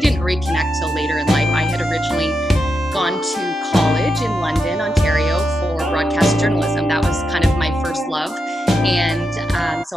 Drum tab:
HH |xxxxxxxxxxxx|xxxxxxxxxxxx|
SD |---o-----o--|---o-----o--|
BD |o-----o----o|o----oo----o|